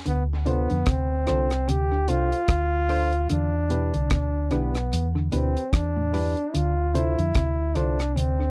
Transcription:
0.06 0.66 D2 loud
0.06 0.26 D3 medium
0.06 0.23 B3 medium
0.06 closed hi-hat medium
0.46 0.66 C3 medium
0.46 0.91 B3 medium
0.46 0.67 D4 medium
0.46 0.67 F4 medium
0.46 0.68 A4 medium
0.46 0.68 C5 medium
0.46 closed hi-hat medium
0.70 0.86 F2 medium
0.70 0.84 D3 medium
0.70 closed hi-hat soft
0.86 1.25 D2 medium
0.86 1.07 C3 medium
0.86 1.71 C4 medium
0.86 kick loud
0.86 cross-stick loud
0.86 closed hi-hat medium
1.27 1.66 C2 medium
1.27 1.47 D3 medium
1.27 1.48 D4 medium
1.27 1.49 F4 medium
1.27 1.49 A4 medium
1.27 1.49 C5 loud
1.27 cross-stick medium
1.27 closed hi-hat medium
1.50 cross-stick medium
1.50 closed hi-hat soft
1.68 2.06 D2 loud
1.68 1.88 C3 medium
1.68 2.12 G4 loud
1.68 closed hi-hat loud
1.92 2.06 D3 medium
2.08 2.31 C2 medium
2.08 2.28 C3 medium
2.08 2.29 D4 medium
2.08 2.29 F4 medium
2.08 3.31 F4 loud
2.08 2.30 A4 medium
2.08 2.30 C5 medium
2.08 closed hi-hat medium
2.32 2.39 A4 soft
2.32 2.39 C5 soft
2.32 closed hi-hat soft
2.48 3.26 D2 medium
2.48 kick loud
2.48 cross-stick loud
2.48 closed hi-hat medium
2.89 3.11 D4 medium
2.89 3.11 F4 medium
2.89 3.11 A4 medium
2.89 3.11 C5 loud
2.89 open hi-hat medium
3.12 closed hi-hat soft
3.30 3.91 E2 loud
3.30 3.50 D3 medium
3.30 4.08 D4 loud
3.30 closed hi-hat medium
3.70 3.90 B2 medium
3.70 3.91 D4 medium
3.70 3.92 E4 medium
3.70 3.92 G4 medium
3.70 3.92 B4 loud
3.70 closed hi-hat medium
3.94 4.11 C2 medium
3.94 4.08 D3 medium
3.94 closed hi-hat soft
4.10 4.49 D2 medium
4.10 4.31 B2 medium
4.10 4.54 D4 medium
4.10 kick loud
4.10 cross-stick loud
4.10 closed hi-hat medium
4.51 4.90 B1 medium
4.51 4.71 D3 medium
4.51 5.08 B3 medium
4.51 4.73 D4 medium
4.51 4.73 E4 medium
4.51 4.73 G4 medium
4.51 4.73 B4 loud
4.51 closed hi-hat medium
4.75 cross-stick medium
4.75 closed hi-hat soft
4.93 5.30 E2 loud
4.93 closed hi-hat loud
5.15 5.30 D3 medium
5.32 5.55 D2 medium
5.32 5.52 B2 medium
5.32 5.75 C4 medium
5.32 5.54 D4 medium
5.32 5.54 E4 medium
5.32 5.54 G4 medium
5.32 5.54 B4 loud
5.32 closed hi-hat medium
5.56 5.63 G4 soft
5.56 5.63 B4 soft
5.56 closed hi-hat medium
5.73 6.33 E2 medium
5.73 6.57 D4 medium
5.73 kick loud
5.73 cross-stick loud
5.73 closed hi-hat medium
5.96 6.11 A2 medium
6.13 6.33 G2 medium
6.13 6.35 D4 medium
6.13 6.35 E4 medium
6.13 6.35 G4 medium
6.13 6.35 B4 loud
6.13 open hi-hat medium
6.37 closed hi-hat soft
6.54 7.15 D2 medium
6.54 6.74 D3 medium
6.54 6.96 F4 loud
6.54 closed hi-hat medium
6.94 7.15 C3 medium
6.94 7.16 D4 medium
6.94 7.78 E4 loud
6.94 7.16 F4 medium
6.94 7.16 A4 medium
6.94 7.16 C5 loud
6.94 closed hi-hat medium
7.18 7.34 F2 medium
7.18 7.33 D3 medium
7.18 closed hi-hat soft
7.35 7.73 D2 medium
7.35 7.55 C3 medium
7.35 kick loud
7.35 cross-stick loud
7.35 closed hi-hat medium
7.75 8.14 C2 medium
7.75 7.95 D3 medium
7.75 7.97 D4 medium
7.75 8.19 D4 medium
7.75 7.97 F4 medium
7.75 7.97 A4 medium
7.75 7.98 C5 loud
7.75 closed hi-hat medium
7.99 cross-stick medium
7.99 closed hi-hat medium
8.16 8.50 D2 loud
8.16 8.36 C3 medium
8.16 8.50 C4 medium
8.16 closed hi-hat loud
8.39 8.50 D3 medium

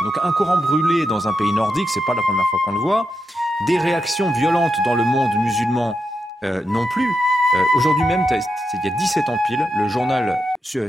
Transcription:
0.02 1.30 D#6 medium
1.29 1.71 C#6 medium
1.69 3.10 C6 medium
3.35 3.77 A#5 medium
3.75 6.24 G#5 medium
6.68 8.02 B5 medium
8.00 8.45 F#5 medium
8.46 10.01 G#5 medium
10.00 10.55 F#5 medium

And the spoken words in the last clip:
Donc un courant brûlé dans un pays nordique, c'est pas la première fois qu'on le voit. Des réactions violentes dans le monde musulman euh, non plus. Euh, aujourd'hui même, il y a 17 ans pile, le journal